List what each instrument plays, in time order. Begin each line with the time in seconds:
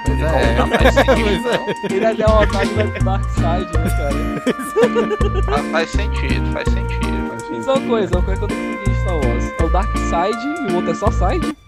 Already playing: melodica A#5
0.06 fingered electric bass C2, clean electric guitar C3, closed hi-hat
0.29 closed hi-hat, high woodblock
0.43 fingered electric bass C2, clean electric guitar C3 A#3 D#4 G4, closed hi-hat, tambourine
0.66 closed hi-hat
0.79 fingered electric bass A#1, clean electric guitar A#2, kick, cross-stick, closed hi-hat
1.02 closed hi-hat
1.16 clean electric guitar A#3 D#4 G4, closed hi-hat, tambourine, high woodblock
1.39 muted clean electric guitar stroke, closed hi-hat
1.52 closed hi-hat
1.76 closed hi-hat
1.89 clean electric guitar A#3 F4 G4, closed hi-hat, tambourine
2.12 closed hi-hat
2.27 fingered electric bass G1, clean electric guitar G2, melodica A#4, kick, snare, closed hi-hat
2.49 snare, closed hi-hat, high woodblock
2.63 clean electric guitar A#3 F4 G4, melodica C5, snare, open hi-hat, tambourine
2.76 floor tom
2.87 closed hi-hat
3.00 fingered electric bass A#1, clean electric guitar A#2, melodica D5, closed hi-hat
3.23 closed hi-hat, high woodblock
3.37 fingered electric bass A#1, clean electric guitar A#2 A3 D4 F4, melodica D#5, closed hi-hat, tambourine
3.60 closed hi-hat
3.73 fingered electric bass A1, clean electric guitar A2, melodica F5, kick, cross-stick, closed hi-hat
3.97 closed hi-hat
4.10 clean electric guitar A3 D4 F4, melodica D#5, closed hi-hat, tambourine, high woodblock
4.47 melodica D5, closed hi-hat
4.70 closed hi-hat
4.83 clean electric guitar A3 D4 F4, melodica D5, closed hi-hat, tambourine
5.20 fingered electric bass A1, clean electric guitar A2, kick, cross-stick, closed hi-hat
5.43 closed hi-hat
5.56 clean electric guitar A3 D4 F4, melodica C5, cross-stick, open hi-hat, tambourine
5.80 closed hi-hat
5.93 fingered electric bass C2, clean electric guitar C3, melodica A#4, closed hi-hat
6.16 closed hi-hat, high woodblock
6.29 fingered electric bass C2, clean electric guitar C3 A#3 D#4 G4, closed hi-hat, tambourine
6.34 melodica A#4
6.52 closed hi-hat
6.66 fingered electric bass A#1, clean electric guitar A#2, kick, cross-stick, closed hi-hat
6.89 closed hi-hat
7.02 clean electric guitar A#3 D#4 G4, closed hi-hat, tambourine, high woodblock
7.39 closed hi-hat
7.63 closed hi-hat
7.75 clean electric guitar A#3 D4 F4, closed hi-hat, tambourine
8.13 fingered electric bass G1, clean electric guitar G2, melodica A#4, kick, cross-stick, closed hi-hat
8.36 closed hi-hat
8.49 clean electric guitar A#3 D4 F4, melodica C5, cross-stick, open hi-hat, tambourine
8.73 closed hi-hat
8.86 fingered electric bass A#1, clean electric guitar A#2, closed hi-hat
9.08 closed hi-hat, high woodblock
9.22 fingered electric bass A#1, clean electric guitar A#2 A3 D4 F4, closed hi-hat, tambourine
9.46 closed hi-hat
9.59 fingered electric bass A1, clean electric guitar A2, melodica D5, kick, cross-stick, closed hi-hat
9.82 closed hi-hat
9.95 clean electric guitar A3 D4 F4, closed hi-hat, tambourine, high woodblock
10.31 melodica F5, closed hi-hat
10.56 closed hi-hat
10.68 clean electric guitar A3 D4 F4, melodica D5, closed hi-hat, tambourine
11.04 fingered electric bass A1, clean electric guitar A2, melodica D5, kick, cross-stick, closed hi-hat
11.29 closed hi-hat
11.42 clean electric guitar A3 D4 F4, cross-stick, open hi-hat, tambourine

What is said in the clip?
Pois Por é. ele voltar mais sinistro, Pois é. Ele é derrotado e vai pro Dark Side, né, cara? Ah, faz sentido, faz sentido. Faz Isso é uma sentido, coisa, uma coisa que eu nunca entendi de Star Wars. É o Dark Side e o outro é só Side?